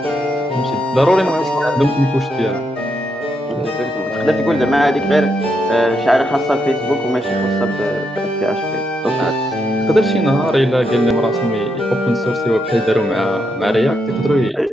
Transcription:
0.02 0.49 D3 medium
0.02 0.46 D3 soft
0.02 1.80 F4 soft
0.02 1.81 A#4 soft
0.02 0.10 F#5 medium
0.09 0.49 F5 medium
0.49 0.91 C3 medium
0.49 0.94 C3 medium
0.49 1.86 A#5 medium
0.94 1.36 D#3 medium
0.94 1.39 D#3 medium
1.40 1.81 D3 soft
1.40 1.86 D3 medium
1.82 2.29 D#3 medium
1.82 2.26 D#3 soft
1.82 3.60 D#4 soft
1.82 3.61 A#4 soft
1.82 2.32 G#5 medium
2.30 2.74 C3 medium
2.30 2.72 C3 soft
2.30 2.51 G5 medium
2.52 2.58 F5 medium
2.75 3.22 A#2 soft
2.75 3.17 A#2 soft
2.75 3.37 D#5 medium
3.21 3.66 D3 medium
3.21 3.62 D3 medium
3.64 4.09 D#3 medium
3.64 4.07 D#3 soft
3.64 5.39 D#4 soft
3.64 5.40 C5 soft
3.64 4.56 D#5 medium
4.10 4.54 A2 medium
4.10 4.52 A2 medium
4.54 5.00 D#2 medium
4.54 4.96 D#2 medium
4.54 5.45 G5 loud
4.99 5.43 G2 medium
4.99 5.41 G2 soft
5.40 5.90 F#2 medium
5.40 5.86 A3 soft
5.40 7.20 D4 soft
5.40 7.20 C5 soft
5.44 5.85 F#2 soft
5.44 5.88 A5 medium
5.89 6.20 A#2 medium
5.89 6.30 A#2 soft
5.89 7.22 F#5 medium
6.34 6.80 D3 soft
6.34 6.76 D3 soft
6.79 7.23 A#2 medium
6.79 7.21 A#2 soft
7.21 7.68 G2 medium
7.21 8.56 A#3 soft
7.21 8.57 D4 soft
7.21 9.02 A#4 soft
7.21 8.18 D5 medium
7.25 7.67 G2 soft
7.69 8.15 D3 medium
7.69 8.13 D3 soft
8.16 8.57 G3 medium
8.16 8.61 G3 medium
8.16 9.05 G5 medium
8.62 9.03 D#3 soft
8.62 9.06 D#3 medium
9.03 9.51 C3 soft
9.03 10.82 C4 soft
9.03 10.82 D#4 soft
9.03 10.83 G4 soft
9.03 9.50 A5 medium
9.07 9.48 C3 soft
9.51 9.98 A2 medium
9.51 9.93 A2 soft
9.51 10.57 G5 medium
9.96 10.38 G2 soft
9.96 10.41 G2 medium
10.41 10.86 A#2 soft
10.41 10.84 A#2 soft
10.83 12.63 A#3 soft
10.83 12.64 D4 soft
10.83 12.64 G4 soft
10.83 10.92 G#4 medium
10.88 11.29 D3 soft
10.88 11.32 D3 soft
10.88 11.74 G4 medium
11.33 11.74 F3 soft
11.33 11.77 F3 medium
11.78 12.26 G3 soft
11.78 12.20 G3 soft
11.78 12.70 A#4 medium
12.23 12.65 D#3 soft
12.23 12.68 D#3 soft
12.64 14.48 C4 soft
12.64 14.49 D4 soft
12.64 14.49 F#4 soft
12.64 12.73 D5 medium
12.68 13.10 D3 soft
12.68 13.14 D3 soft
12.68 13.14 C5 medium
13.14 13.56 A#2 soft
13.14 13.62 A#2 soft
13.14 13.60 A#4 medium
13.60 14.07 A2 soft
13.60 14.03 A2 soft
13.60 14.49 A4 medium
14.07 14.40 F#2 soft
14.07 14.49 F#2 soft

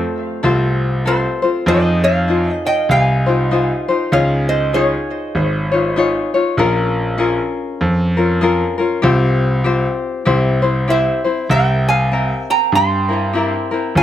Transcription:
0.00 1.00 A3 medium
0.00 0.43 C4 medium
0.00 0.43 F4 medium
0.00 0.42 A4 medium
0.00 0.44 C5 medium
0.00 1.01 C5 medium
0.00 0.99 F5 medium
0.43 1.24 C2 medium
0.43 1.06 C4 medium
0.43 1.07 F4 medium
0.43 1.04 A4 medium
0.43 1.07 C5 medium
1.06 1.43 C4 medium
1.06 1.42 F4 medium
1.06 1.42 A4 medium
1.06 1.64 A4 medium
1.06 1.67 C5 medium
1.06 1.41 C5 medium
1.42 1.67 C4 soft
1.42 1.67 F4 soft
1.42 1.67 C5 medium
1.66 2.46 F2 loud
1.66 2.28 D#4 medium
1.66 2.29 F4 medium
1.66 2.27 G#4 medium
1.66 2.02 C5 medium
1.66 2.04 D#5 medium
2.04 2.61 C#5 medium
2.04 2.52 F5 medium
2.28 3.27 D#4 medium
2.28 3.27 F4 medium
2.28 3.51 G#4 medium
2.52 2.67 D#5 medium
2.66 2.89 D#5 medium
2.66 2.91 G5 medium
2.89 3.69 C2 medium
2.89 4.09 F5 medium
2.89 4.17 G#5 loud
3.26 3.50 D#4 soft
3.26 3.51 F4 soft
3.26 3.51 C5 medium
3.51 3.88 D#4 medium
3.51 3.88 F4 medium
3.51 3.88 G#4 medium
3.51 3.87 C5 medium
3.88 4.12 D#4 soft
3.88 4.12 F4 soft
3.88 4.13 C5 medium
4.12 4.92 C#2 medium
4.12 4.73 D#4 medium
4.12 4.75 F4 medium
4.12 4.73 G#4 medium
4.12 4.47 C#5 medium
4.12 4.48 F5 medium
4.49 4.72 C5 medium
4.49 4.74 D#5 medium
4.73 5.72 D#4 medium
4.73 5.73 F4 medium
4.73 5.96 G#4 medium
4.73 5.93 G#4 medium
4.73 5.93 C#5 medium
4.73 5.71 C#5 medium
5.35 6.15 G#1 medium
5.72 5.96 D#4 medium
5.72 5.96 F4 medium
5.72 5.96 C#5 medium
5.96 6.34 D#4 medium
5.96 6.34 F4 medium
5.96 6.33 G#4 medium
5.96 6.33 C#5 medium
6.34 6.58 D#4 soft
6.34 6.58 F4 medium
6.34 6.58 C#5 medium
6.57 7.38 A#1 medium
6.57 7.17 C#4 medium
6.57 7.19 F4 medium
6.57 7.16 G#4 medium
6.57 7.18 A#4 loud
7.18 8.17 C#4 medium
7.18 8.18 F4 medium
7.18 8.17 G#4 medium
7.18 8.16 A#4 medium
7.81 8.61 F2 medium
8.17 8.40 C#4 medium
8.17 8.41 F4 medium
8.17 8.42 A#4 medium
8.41 8.79 C#4 medium
8.41 8.78 F4 medium
8.41 8.79 G#4 medium
8.41 8.77 A#4 medium
8.78 9.03 C#4 medium
8.78 9.02 F4 medium
8.78 9.03 A#4 medium
9.02 9.84 C2 loud
9.02 9.64 C4 medium
9.02 9.64 F4 medium
9.02 9.64 G4 medium
9.02 9.66 C5 medium
9.64 10.25 C4 medium
9.64 10.27 F4 medium
9.64 10.25 G4 medium
9.64 10.26 C5 medium
10.25 11.06 C2 medium
10.25 10.63 C4 medium
10.25 10.62 E4 medium
10.25 10.63 G4 medium
10.25 10.61 C5 medium
10.62 10.87 C4 soft
10.62 10.87 E4 soft
10.62 10.88 C5 medium
10.88 11.25 C4 medium
10.88 11.24 E4 medium
10.88 11.25 G4 medium
10.88 11.23 C5 medium
10.88 11.47 C5 medium
10.88 11.51 E5 medium
11.24 11.48 C4 soft
11.24 11.50 E4 soft
11.24 11.50 C5 soft
11.50 12.30 C2 medium
11.50 12.10 C4 medium
11.50 12.13 A#4 medium
11.50 11.86 E5 medium
11.50 11.88 G5 medium
11.89 12.46 F5 medium
11.89 12.50 G#5 medium
12.12 13.09 C4 medium
12.12 13.09 A#4 medium
12.50 12.72 G5 medium
12.50 12.75 A#5 loud
12.72 13.53 G2 medium
12.72 13.97 C6 loud
12.77 13.94 G5 medium
13.09 13.33 C4 soft
13.09 13.34 E4 soft
13.09 13.34 A#4 soft
13.33 13.71 C4 medium
13.33 13.71 E4 medium
13.33 13.71 G4 medium
13.33 13.70 A#4 medium
13.71 13.96 C4 soft
13.71 13.96 E4 medium
13.71 13.96 A#4 medium
13.95 14.02 G1 loud
13.95 14.02 C#4 medium
13.95 14.02 F4 medium
13.95 14.02 A#4 medium
13.95 14.02 F5 medium
13.95 14.02 G#5 medium

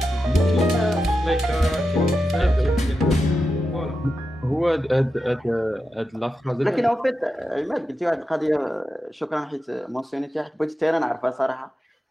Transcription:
0.00 0.31 C2 medium
0.00 0.23 F5 medium
0.00 hi-hat pedal medium
0.00 ride medium
0.24 0.36 D#5 medium
0.34 1.01 F2 medium
0.34 0.55 F#3 medium
0.34 0.55 B3 medium
0.34 0.55 E4 medium
0.34 0.56 A4 medium
0.34 ride medium
0.40 0.59 D5 medium
0.56 1.31 F3 medium
0.56 1.31 A#3 medium
0.56 1.32 D#4 medium
0.56 1.32 G#4 medium
0.56 snare soft
0.61 0.71 D#5 medium
0.69 hi-hat pedal medium
0.69 ride medium
0.74 0.94 F5 medium
0.92 ride soft
0.97 1.06 G5 medium
1.04 1.57 C2 medium
1.04 1.28 G#5 medium
1.04 ride medium
1.29 1.40 G5 medium
1.39 hi-hat pedal soft
1.39 ride medium
1.43 1.63 F5 medium
1.51 snare soft
1.60 1.71 D#2 medium
1.60 snare soft
1.60 ride soft
1.66 1.76 D#5 medium
1.72 2.38 F2 medium
1.72 ride medium
1.78 1.97 D5 medium
1.95 2.07 F3 medium
1.95 2.07 A#3 medium
1.95 2.07 D#4 medium
1.95 2.07 G#4 medium
2.00 2.10 C5 medium
2.08 hi-hat pedal soft
2.08 ride medium
2.12 2.32 D5 medium
2.30 2.44 F5 medium
2.30 ride soft
2.42 2.95 C2 medium
2.42 floor tom soft
2.47 2.66 D#5 medium
2.65 2.74 A#4 medium
2.65 floor tom medium
2.77 snare medium
2.77 hi-hat pedal medium
3.00 7.32 D#2 medium
3.00 3.11 F3 medium
3.00 3.11 A#3 medium
3.00 3.11 D#4 medium
3.00 3.12 G#4 medium
3.00 floor tom medium
3.06 7.35 D#3 medium
3.11 7.33 D#2 medium
3.11 7.37 F#3 medium
3.11 snare medium
3.11 floor tom medium
3.11 splash medium
3.16 7.39 G#3 soft
3.20 7.42 C#4 soft
3.26 7.45 F3 medium
3.48 7.35 G#4 soft
3.56 7.38 C5 soft
3.64 7.42 D#5 soft
3.73 7.47 F#5 soft
3.83 7.52 A#5 soft
3.94 7.57 C#6 soft
4.05 7.63 F6 soft
4.18 7.69 G#6 soft

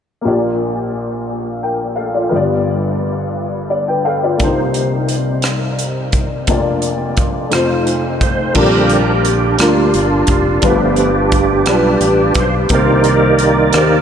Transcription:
0.21 2.29 A#1 soft
0.21 2.29 A#2 soft
0.21 2.27 A#3 soft
0.21 1.60 F4 soft
0.26 1.61 G4 soft
0.26 1.62 D5 soft
1.63 1.96 A#4 soft
1.63 1.96 G5 soft
1.96 2.14 A4 soft
1.96 2.13 F5 soft
2.14 2.29 F4 soft
2.14 2.34 D5 soft
2.29 4.36 G1 soft
2.29 4.36 G2 soft
2.29 4.35 B3 soft
2.29 3.68 F4 soft
2.29 3.69 G4 soft
2.36 3.69 D5 medium
3.70 4.03 D5 soft
3.88 4.06 B4 soft
3.88 4.04 G5 soft
4.05 4.23 A4 soft
4.05 4.22 F5 soft
4.05 4.38 G5 soft
4.24 4.57 F4 soft
4.24 4.57 D5 soft
4.37 6.44 C2 soft
4.37 6.45 C3 soft
4.37 6.43 A#3 soft
4.37 4.47 D4 soft
4.37 kick medium
4.37 closed hi-hat medium
4.42 6.47 D#4 soft
4.42 6.45 G4 soft
4.42 6.46 C5 medium
4.74 closed hi-hat soft
5.09 closed hi-hat soft
5.42 cross-stick medium
5.42 closed hi-hat medium
5.79 closed hi-hat soft
6.12 kick medium
6.12 closed hi-hat soft
6.47 7.49 F1 medium
6.47 7.49 F2 soft
6.47 7.52 A#3 medium
6.47 7.53 D4 soft
6.47 7.50 F4 medium
6.47 7.53 D5 medium
6.47 kick medium
6.47 closed hi-hat medium
6.82 closed hi-hat soft
7.17 kick medium
7.17 closed hi-hat soft
7.50 8.52 F1 medium
7.50 8.52 F2 medium
7.50 8.55 A3 medium
7.50 8.56 D#4 soft
7.50 8.54 F4 medium
7.50 8.57 C5 medium
7.50 cross-stick medium
7.50 closed hi-hat medium
7.87 closed hi-hat soft
8.21 8.54 C5 medium
8.21 kick medium
8.21 closed hi-hat soft
8.53 9.56 A#1 medium
8.53 9.56 A#2 soft
8.53 9.03 D3 soft
8.53 9.20 G3 medium
8.53 9.21 D4 medium
8.53 9.22 F4 soft
8.53 9.22 A#4 medium
8.53 kick medium
8.53 crash medium
8.58 9.03 G3 soft
8.58 9.03 C4 soft
8.58 9.57 D4 soft
8.58 9.26 G4 soft
8.58 9.29 A#4 medium
8.89 closed hi-hat soft
9.25 9.62 G4 medium
9.25 closed hi-hat soft
9.58 9.91 D2 medium
9.58 10.24 G3 medium
9.58 10.25 D4 medium
9.58 10.25 F4 soft
9.58 10.26 A#4 medium
9.58 cross-stick medium
9.58 closed hi-hat medium
9.63 10.61 D4 soft
9.63 10.69 F4 medium
9.94 10.27 G1 medium
9.94 closed hi-hat soft
10.27 10.60 F1 medium
10.27 kick medium
10.27 closed hi-hat soft
10.61 11.63 G1 medium
10.61 11.63 G2 soft
10.61 11.10 F3 soft
10.61 11.28 G3 medium
10.61 11.10 A3 soft
10.61 11.11 B3 soft
10.61 11.29 D4 medium
10.61 11.29 F4 medium
10.61 11.29 B4 medium
10.61 kick medium
10.61 closed hi-hat medium
10.66 12.34 D4 soft
10.66 12.43 G4 medium
10.96 closed hi-hat soft
11.32 kick medium
11.32 closed hi-hat soft
11.66 11.99 B1 medium
11.66 12.32 G3 medium
11.66 12.33 D4 medium
11.66 12.33 F4 medium
11.66 12.33 B4 medium
11.66 cross-stick medium
11.66 closed hi-hat medium
12.01 12.33 A1 medium
12.01 closed hi-hat soft
12.34 12.68 B1 medium
12.34 kick medium
12.34 closed hi-hat soft
12.40 12.55 C5 medium
12.69 13.70 C2 medium
12.69 13.71 C3 soft
12.69 14.02 D#3 soft
12.69 13.36 A#3 medium
12.69 14.02 A#3 soft
12.69 13.37 D#4 medium
12.69 13.37 G4 medium
12.69 kick medium
12.69 closed hi-hat medium
12.73 13.72 D#4 medium
12.73 13.41 G4 medium
12.73 13.44 A#4 medium
12.73 13.38 C5 medium
12.73 14.02 D5 soft
13.04 closed hi-hat soft
13.39 13.57 G4 medium
13.39 closed hi-hat soft
13.73 14.02 D#2 medium
13.73 14.02 A#3 medium
13.73 14.02 D#4 soft
13.73 14.02 G4 medium
13.73 14.02 G4 soft
13.73 cross-stick medium
13.73 closed hi-hat medium
13.77 14.02 D#4 medium
13.77 14.02 A#4 medium
13.77 14.02 C5 medium

